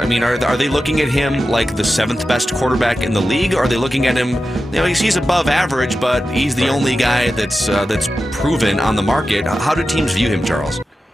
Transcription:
<<
  \new Staff \with { instrumentName = "Clean electric guitar" } { \time 4/4 \key b \major \tempo 4 = 133 r4 <fis' b' dis''>16 r8 <fis' b' dis''>16 r4 <gis' cis'' e''>16 r8. | r4 <fis' b' dis''>16 r8 <fis' b' dis''>16 r4 <cis' fis' ais'>16 r8. | r4 <fis' b' dis''>16 r8 <fis' b' dis''>16 r4 <gis' cis'' e''>16 r8. | r4 <fis' b' dis''>16 r8 <fis' b' dis''>16 r4 <cis' fis' ais'>16 r8. |
r4 <fis' b' dis''>16 r8 <fis' b' dis''>16 r4 <gis' cis'' e''>16 r8. | r4 <fis' b' dis''>16 r8 <fis' b' dis''>16 r4 <cis' fis' ais'>16 r8. | }
  \new Staff \with { instrumentName = "Tonewheel organ" } { \time 4/4 \key b \major b'16 cis''8. b'8 b'8 ais'8. gis'16 fis'8 e'8 | fis'8 dis'8 fis'4. r4. | r1 | r2. r8 cis''8~ |
cis''16 dis''8. cis''8 cis''8 b'8. ais'16 gis'8 fis'8 | gis'8 fis'8 ais'4. r4 b'8 | }
  \new Staff \with { instrumentName = "Grand piano" } { \time 4/4 \key b \major <b fis' dis''>8 r16 <b fis' dis''>8 r16 <b fis' dis''>8 r8 <cis' gis' e''>8 r16 <cis' gis' e''>8 r16 | <b fis' dis''>8 r16 <b fis' dis''>8 r16 <b fis' dis''>8 r8 <ais fis' cis''>8 r16 <ais fis' cis''>8 r16 | <b fis' dis''>8 r16 <b fis' dis''>8 r16 <b fis' dis''>8 r8 <cis' gis' e''>8 r16 <cis' gis' e''>8 r16 | <b fis' dis''>8 r16 <b fis' dis''>8 r16 <b fis' dis''>8 r8 <ais fis' cis''>8 r16 <ais fis' cis''>8 r16 |
<b fis' dis''>8 r16 <b fis' dis''>8 r16 <b fis' dis''>8 r8 <cis' gis' e''>8 r16 <cis' gis' e''>8 r16 | <b fis' dis''>8 r16 <b fis' dis''>8 r16 <b fis' dis''>8 r8 <ais fis' cis''>8 r16 <ais fis' cis''>8 r16 | }
  \new Staff \with { instrumentName = "Grand piano" } { \clef bass \time 4/4 \key b \major b,4. r8 cis4. r8 | dis4. r2 r8 | b,4. r8 cis4. r8 | dis4. r2 r8 |
b,4. r8 cis4. r8 | dis4. r2 r8 | }
  \new Staff \with { instrumentName = "Clean electric guitar" } { \time 4/4 \key b \major r2 r8 <cis' e'>8 <e' gis'>8 <ais cis'>8~ | <ais cis'>8 r4 <b dis'>8 <dis' fis'>8 <ais cis'>4. | r1 | r4. <b dis'>8 <dis' fis'>8 <ais cis'>4. |
r2 r8 <cis' e'>8 <e' gis'>8 <ais cis'>8~ | <ais cis'>8 r4 <b dis'>8 <dis' fis'>8 <ais cis'>4. | }
  \new Staff \with { instrumentName = "Picked electric bass" } { \clef bass \time 4/4 \key b \major b,,8. cis,8 r16 dis,16 b,,16 cis,8. cis,16 cis,8 d,8 | dis,8. e,8 r16 fis,16 dis,16 fis,,8 fis,,16 gis,,16 a,,8 ais,,8 | b,,8. cis,8 r16 dis,16 b,,16 cis,8 cis,16 b,,16 cis,8 d,8 | dis,8. e,8 r16 fis,16 dis,16 fis,,8 fis,,16 gis,,16 a,,8 ais,,8 |
b,,8. cis,8 r16 dis,16 b,,16 cis,8 cis,16 b,,16 cis,8 d,8 | dis,8. e,8 r16 fis,16 dis,16 fis,,8 fis,,16 gis,,16 a,,8 ais,,8 | }
  \new DrumStaff \with { instrumentName = "Drums" } \drummode { \time 4/4 <hh bd sn>8 hh8 <hh sn>8 <hh bd>8 <hh bd sn>8 <hh bd>8 <hh sn>8 <hh bd>8 | <hh bd sn>8 hh8 <hh sn>8 <hh bd>8 <hh bd sn>8 <hh bd>8 <hh sn>8 <hh bd>8 | <hh bd sn>8 hh8 <hh sn>8 <hh bd>16 sn16 <hh bd sn>8 <hh bd>8 <hh sn>8 <hh bd>8 | <hh bd sn>8 hh8 <hh sn>8 <hh bd>16 sn16 <hh bd sn>8 hh8 <hh sn>8 <hh bd>8 |
<hh bd sn>8 hh8 <hh sn>8 <hh bd>8 <hh bd sn>8 <hh bd>8 <hh sn>8 <hh bd>8 | <hh bd sn>8 hh8 <hh sn>8 <hh bd>16 sn16 <hh bd sn>8 <hh bd>8 <hh sn>8 <hh bd>8 | }
>>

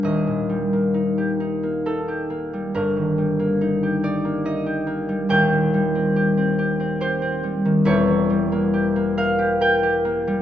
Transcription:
<<
  \new Staff \with { instrumentName = "Harp" } { \time 3/4 \key ees \lydian \tempo 4 = 70 <ees'' g''>2 a'4 | bes'4. d''8 ees''4 | \key c \dorian g''2 c''4 | cis''4. f''8 g''4 | }
  \new Staff \with { instrumentName = "Harp" } { \time 3/4 \key ees \lydian <ees,, ees, g bes g' bes'>16 bes,16 g16 bes16 ees'16 g'16 ees'16 bes16 ees'16 g'16 bes16 g16 | <g,, g,>16 ees16 g16 bes16 ees'16 g'16 ees'16 bes16 ees'16 g'16 bes16 g16 | \key c \dorian <ees,, ees,>16 ees16 g16 c'16 g'16 c'16 g'16 c'16 g'16 c'16 g16 ees16 | <e,, e,>16 e16 g16 bes16 g'16 bes16 bes'16 g'16 bes'16 g'16 bes16 g16 | }
>>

